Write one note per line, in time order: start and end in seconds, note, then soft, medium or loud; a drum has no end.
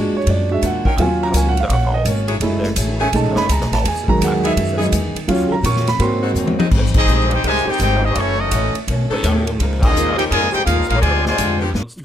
0.00 0.12 G#2 medium
0.00 0.16 A#2 medium
0.00 0.16 G#3 medium
0.00 0.25 G#3 medium
0.00 0.16 D4 medium
0.00 0.25 D4 soft
0.00 0.16 F#4 medium
0.00 0.25 F#4 medium
0.13 0.28 C#5 medium
0.13 muted upright bass stroke soft
0.26 0.61 F#2 medium
0.26 0.51 A#2 soft
0.26 0.51 G#3 medium
0.26 0.52 D4 soft
0.26 0.52 F#4 soft
0.26 0.51 D5 medium
0.26 kick soft
0.26 ride medium
0.51 0.62 G#3 soft
0.51 0.62 D4 soft
0.51 0.62 F#4 soft
0.51 0.63 E5 medium
0.61 0.84 E2 medium
0.61 0.86 A#2 medium
0.61 0.87 G#3 medium
0.61 0.87 D4 medium
0.61 0.87 F#4 medium
0.61 kick soft
0.61 hi-hat pedal medium
0.61 ride medium
0.66 0.87 F#5 medium
0.85 0.94 F#3 loud
0.85 0.94 C#4 medium
0.85 0.94 D#4 medium
0.85 0.94 A#4 loud
0.85 0.98 G5 medium
0.85 muted upright bass stroke soft
0.85 kick medium
0.97 1.33 D#2 medium
0.97 1.22 D#3 soft
0.97 1.54 F#3 medium
0.97 1.23 A#3 soft
0.97 1.23 C#4 medium
0.97 1.55 C#4 soft
0.97 1.55 F4 medium
0.97 1.23 F#4 medium
0.97 kick soft
0.97 ride medium
1.02 1.22 G#5 medium
1.23 1.34 A#5 medium
1.33 1.68 C#2 medium
1.33 1.58 D#3 medium
1.33 1.58 A#3 medium
1.33 1.59 C#4 medium
1.33 1.59 F#4 medium
1.33 1.47 G#5 medium
1.33 kick soft
1.33 hi-hat pedal medium
1.33 ride medium
1.49 1.59 F#5 medium
1.57 1.71 F5 medium
1.57 ride medium
1.69 2.04 A#1 medium
1.69 1.94 D#3 soft
1.69 1.94 A#3 soft
1.69 1.95 C#4 soft
1.69 1.95 F#4 medium
1.69 1.94 F#5 medium
1.69 kick soft
1.69 ride medium
1.94 2.01 D#5 medium
2.05 2.40 G#1 loud
2.05 2.30 D#3 medium
2.05 2.30 A#3 medium
2.05 2.31 C#4 medium
2.05 2.31 F#4 medium
2.05 kick soft
2.05 hi-hat pedal medium
2.05 ride medium
2.28 2.37 F#3 loud
2.28 2.37 A3 medium
2.28 2.37 E4 medium
2.28 2.37 G#4 loud
2.28 ride medium
2.40 2.75 F#1 medium
2.40 2.65 F#3 medium
2.40 2.68 G#3 medium
2.40 2.66 A3 medium
2.40 2.69 A3 soft
2.40 2.66 E4 medium
2.40 2.69 E4 medium
2.40 2.67 G#4 medium
2.40 kick soft
2.40 ride medium
2.63 snare soft
2.76 3.11 A1 medium
2.76 3.01 F#3 medium
2.76 3.02 A3 medium
2.76 3.02 E4 medium
2.76 3.02 G#4 medium
2.76 kick soft
2.76 hi-hat pedal medium
2.76 ride medium
3.00 3.09 D#3 loud
3.00 3.09 A3 loud
3.00 3.08 C#4 loud
3.00 3.09 G#4 loud
3.00 3.13 G#5 medium
3.13 3.24 B1 medium
3.13 3.38 B2 soft
3.13 3.40 G#3 soft
3.13 3.38 A3 soft
3.13 3.40 A3 soft
3.13 3.40 C#4 soft
3.13 3.40 D#4 medium
3.13 3.38 D#4 soft
3.13 3.38 G#4 medium
3.13 3.37 A5 medium
3.13 kick soft
3.13 ride medium
3.24 3.35 A1 medium
3.35 3.47 F#1 medium
3.35 3.45 D#3 medium
3.35 3.45 A3 medium
3.35 3.45 C#4 medium
3.35 3.45 G#4 loud
3.35 3.49 B5 loud
3.35 snare medium
3.49 3.60 C#2 loud
3.49 3.73 B2 medium
3.49 3.74 A3 medium
3.49 3.74 D#4 medium
3.49 3.74 G#4 medium
3.49 3.73 A#5 medium
3.49 kick soft
3.49 hi-hat pedal medium
3.49 ride medium
3.60 3.71 B1 medium
3.60 snare soft
3.72 3.83 A1 medium
3.72 3.85 A5 medium
3.72 snare medium
3.72 ride medium
3.84 4.19 E2 medium
3.84 4.09 E3 medium
3.84 4.09 B3 medium
3.84 4.10 D#4 medium
3.84 4.10 G#4 medium
3.84 4.09 G#5 medium
3.84 kick soft
3.84 ride medium
4.08 5.25 D#3 medium
4.08 4.79 F#3 medium
4.08 4.79 G#3 medium
4.08 4.21 A#5 loud
4.08 kick medium
4.21 4.55 D#2 loud
4.21 4.45 E3 medium
4.21 4.46 B3 medium
4.21 4.46 D#4 medium
4.21 4.46 G#4 medium
4.21 4.45 F#5 medium
4.21 kick soft
4.21 hi-hat pedal medium
4.21 ride medium
4.43 4.52 E3 loud
4.43 4.52 B3 loud
4.43 4.52 D#4 loud
4.43 4.53 G#4 loud
4.43 4.78 E5 medium
4.43 ride medium
4.57 4.91 F#2 loud
4.57 4.81 E3 soft
4.57 4.82 B3 medium
4.57 4.82 D#4 medium
4.57 4.82 G#4 medium
4.57 kick soft
4.57 ride medium
4.78 4.87 E3 loud
4.78 4.91 F#3 soft
4.78 4.92 G#3 soft
4.78 4.87 B3 medium
4.78 4.87 D#4 loud
4.78 4.92 D#4 medium
4.78 4.87 G#4 loud
4.92 5.14 E2 loud
4.92 5.16 E3 medium
4.92 5.17 B3 medium
4.92 5.17 D#4 medium
4.92 5.17 G#4 medium
4.92 kick soft
4.92 hi-hat pedal medium
4.92 ride medium
5.15 muted upright bass stroke soft
5.15 ride medium
5.28 5.50 D#2 loud
5.28 5.53 D#3 medium
5.28 5.55 F#3 medium
5.28 5.53 F#3 medium
5.28 5.55 C#4 medium
5.28 5.54 C#4 medium
5.28 5.55 F4 medium
5.28 5.54 F4 medium
5.28 kick soft
5.28 ride medium
5.50 5.64 A#5 medium
5.50 muted upright bass stroke soft
5.63 5.98 A#2 loud
5.63 5.88 D#3 medium
5.63 5.88 F#3 medium
5.63 5.89 C#4 medium
5.63 5.89 F4 medium
5.63 5.87 C#6 medium
5.63 kick soft
5.63 hi-hat pedal medium
5.63 ride medium
5.76 snare soft
5.87 6.00 B5 medium
5.87 snare medium
5.87 ride medium
5.99 6.34 G#2 loud
5.99 6.24 G#2 soft
5.99 6.25 F#3 medium
5.99 6.56 A#3 medium
5.99 6.56 C4 soft
5.99 6.25 C4 soft
5.99 6.25 D#4 medium
5.99 6.56 F#4 medium
5.99 6.56 C6 medium
5.99 kick soft
5.99 ride medium
6.22 6.31 D#3 medium
6.22 6.32 G#3 medium
6.22 6.31 C4 medium
6.22 6.32 F#4 loud
6.34 6.57 D#2 loud
6.34 6.60 G#2 medium
6.34 6.61 F#3 medium
6.34 6.61 C4 medium
6.34 6.61 D#4 medium
6.34 floor tom medium
6.34 hi-hat pedal medium
6.47 high tom medium
6.58 6.68 D#3 loud
6.58 6.68 G#3 medium
6.58 6.68 C4 medium
6.58 6.68 D#4 loud
6.58 muted upright bass stroke soft
6.58 high tom loud
6.71 7.06 G#1 loud
6.71 6.96 G#2 medium
6.71 6.97 G3 medium
6.71 6.97 C4 medium
6.71 6.98 D#4 medium
6.71 kick medium
6.71 crash medium
6.94 7.28 G#3 medium
6.94 7.28 C4 medium
6.94 7.29 D#4 medium
6.94 7.30 G4 medium
6.94 7.30 G#4 medium
6.94 7.30 D#5 loud
6.94 kick medium
6.94 crash medium
6.98 7.30 C4 medium
7.06 7.42 A#1 medium
7.06 7.32 G#2 medium
7.06 7.24 D#3 medium
7.06 7.33 G3 medium
7.06 7.24 G#3 medium
7.06 7.24 C4 medium
7.06 7.33 C4 medium
7.06 7.33 D#4 medium
7.06 7.24 G4 loud
7.06 hi-hat pedal medium
7.31 7.44 C4 medium
7.31 7.44 D#4 medium
7.31 7.45 D#4 medium
7.31 7.43 G4 medium
7.31 7.45 G#4 medium
7.31 7.45 C5 medium
7.31 7.45 G5 loud
7.31 ride medium
7.43 7.65 C2 medium
7.43 7.68 G#2 soft
7.43 7.65 C3 medium
7.43 7.65 D#3 loud
7.43 7.69 G3 medium
7.43 7.65 G#3 loud
7.43 7.69 C4 soft
7.43 7.66 D#4 medium
7.43 7.66 G4 medium
7.43 7.67 C5 loud
7.43 7.66 G#5 loud
7.43 kick soft
7.43 ride medium
7.47 7.70 D#4 medium
7.66 8.13 D#3 medium
7.66 8.13 G#3 medium
7.66 7.78 C4 medium
7.66 8.13 C4 medium
7.66 7.78 D#4 medium
7.66 7.81 D#4 medium
7.66 7.78 G4 medium
7.66 8.13 G4 loud
7.66 7.81 G#4 medium
7.66 7.81 C5 medium
7.66 7.81 G5 loud
7.66 muted upright bass stroke soft
7.79 8.14 G#1 loud
7.79 8.04 G#2 medium
7.79 8.05 G3 medium
7.79 8.01 C4 medium
7.79 8.05 C4 medium
7.79 8.01 D#4 medium
7.79 8.02 D#4 medium
7.79 8.05 D#4 medium
7.79 8.01 G4 medium
7.79 8.02 G#4 medium
7.79 8.02 C5 medium
7.79 8.02 G5 loud
7.79 kick soft
7.79 hi-hat pedal medium
7.79 ride medium
8.02 8.15 G3 medium
8.02 8.15 C4 medium
8.02 8.16 C4 medium
8.02 8.15 D#4 medium
8.02 8.16 G4 medium
8.02 8.16 G#4 medium
8.02 8.16 D#5 medium
8.15 8.50 F#1 medium
8.15 8.40 F#2 medium
8.15 8.37 E3 medium
8.15 8.41 E3 medium
8.15 8.38 A3 medium
8.15 8.39 A3 medium
8.15 8.41 A3 medium
8.15 8.38 C#4 medium
8.15 8.39 E4 medium
8.15 8.39 F#4 medium
8.15 8.39 C#5 loud
8.15 kick soft
8.15 ride medium
8.19 8.42 C#4 medium
8.38 8.74 E3 medium
8.38 8.75 A3 medium
8.38 8.75 C#4 medium
8.38 8.74 D#4 medium
8.38 8.75 F#4 medium
8.38 8.75 A4 medium
8.38 8.75 D#5 medium
8.51 8.73 A1 medium
8.51 8.77 F#2 medium
8.51 8.67 E3 medium
8.51 8.77 E3 medium
8.51 8.67 A3 medium
8.51 8.77 A3 medium
8.51 8.67 C#4 medium
8.51 8.77 C#4 medium
8.51 8.67 F#4 medium
8.51 kick soft
8.51 hi-hat pedal medium
8.51 ride medium
8.75 ride medium
8.87 9.09 B1 loud
8.87 9.12 B2 medium
8.87 9.12 D#3 medium
8.87 9.13 A3 medium
8.87 9.13 C#4 medium
8.87 kick soft
8.87 ride medium
9.10 9.57 D#3 loud
9.10 9.57 B3 loud
9.10 9.57 C#4 loud
9.10 9.57 A4 loud
9.10 muted upright bass stroke soft
9.23 9.58 D#2 loud
9.23 9.47 B2 medium
9.23 9.48 D#3 medium
9.23 9.48 A3 medium
9.23 9.48 C#4 medium
9.23 kick soft
9.23 hi-hat pedal medium
9.23 ride medium
9.47 ride medium
9.59 9.94 C#2 loud
9.59 9.84 C#3 medium
9.59 9.84 F3 medium
9.59 9.85 A#3 medium
9.59 9.85 D#4 medium
9.59 kick soft
9.59 ride medium
9.82 10.16 G#3 medium
9.82 10.15 A#3 medium
9.82 10.16 A#3 medium
9.82 10.15 D#4 medium
9.82 10.16 F4 medium
9.82 10.16 G#4 medium
9.82 10.16 D#5 loud
9.82 kick medium
9.82 crash medium
9.95 10.30 D#2 loud
9.95 10.20 C#3 medium
9.95 10.20 F3 medium
9.95 10.20 A#3 medium
9.95 10.20 D#4 medium
9.95 hi-hat pedal medium
10.17 10.64 F3 loud
10.17 10.64 C#4 loud
10.17 10.64 D#4 loud
10.17 10.24 D#4 medium
10.17 10.23 G4 medium
10.17 10.24 G#4 medium
10.17 10.64 A#4 loud
10.17 10.24 C5 medium
10.17 10.23 G5 loud
10.17 ride medium
10.29 10.52 F2 loud
10.29 10.51 A#2 loud
10.29 10.56 C#3 medium
10.29 10.52 F3 loud
10.29 10.56 F3 soft
10.29 10.51 G#3 loud
10.29 10.56 A#3 medium
10.29 10.52 F4 loud
10.29 10.52 A#4 loud
10.29 10.52 D#5 loud
10.29 10.52 G#5 loud
10.29 kick soft
10.29 ride medium
10.34 10.57 D#4 medium
10.51 10.64 D#4 medium
10.51 10.64 G4 medium
10.51 10.64 G#4 medium
10.51 10.65 C5 medium
10.51 10.65 G5 loud
10.51 muted upright bass stroke soft
10.64 10.80 D#2 loud
10.64 10.92 C#3 medium
10.64 10.86 G#3 medium
10.64 10.86 A#3 medium
10.64 10.87 D#4 medium
10.64 10.86 F4 medium
10.64 10.87 G#4 medium
10.64 10.87 A#4 medium
10.64 10.87 F5 loud
10.64 kick soft
10.64 hi-hat pedal medium
10.64 ride medium
10.68 10.92 F3 medium
10.68 10.92 A#3 medium
10.68 10.92 D#4 medium
10.78 10.89 C#2 medium
10.87 11.01 A#1 medium
10.87 11.00 G#3 medium
10.87 11.00 A#3 medium
10.87 11.01 D#4 medium
10.87 11.00 F4 medium
10.87 11.01 G#4 medium
10.87 11.01 A#4 medium
10.87 11.01 F5 loud
10.87 ride medium
11.00 11.37 D2 loud
11.00 11.22 C3 medium
11.00 11.27 D3 medium
11.00 11.22 F3 loud
11.00 11.22 G#3 medium
11.00 11.28 G#3 medium
11.00 11.24 F4 medium
11.00 11.23 C5 medium
11.00 11.24 D5 medium
11.00 11.23 G#5 loud
11.00 kick soft
11.00 ride medium
11.05 11.28 C4 medium
11.05 11.28 F4 medium
11.23 11.57 C3 medium
11.23 11.57 F3 medium
11.23 11.57 G#3 medium
11.23 11.59 F4 medium
11.23 11.59 C5 medium
11.23 11.59 D5 medium
11.23 11.59 G#5 loud
11.23 snare soft
11.38 11.73 F2 loud
11.38 11.63 D3 medium
11.38 11.64 G#3 medium
11.38 11.64 C4 medium
11.38 11.64 F4 medium
11.38 kick soft
11.38 hi-hat pedal medium
11.38 ride medium
11.62 11.70 F3 loud
11.62 11.70 B3 medium
11.62 11.71 D4 medium
11.62 11.71 G4 loud
11.74 11.83 G2 medium
11.74 11.83 G3 medium
11.74 11.83 D4 medium
11.74 11.83 F4 medium
11.74 11.83 B4 medium
11.74 snare medium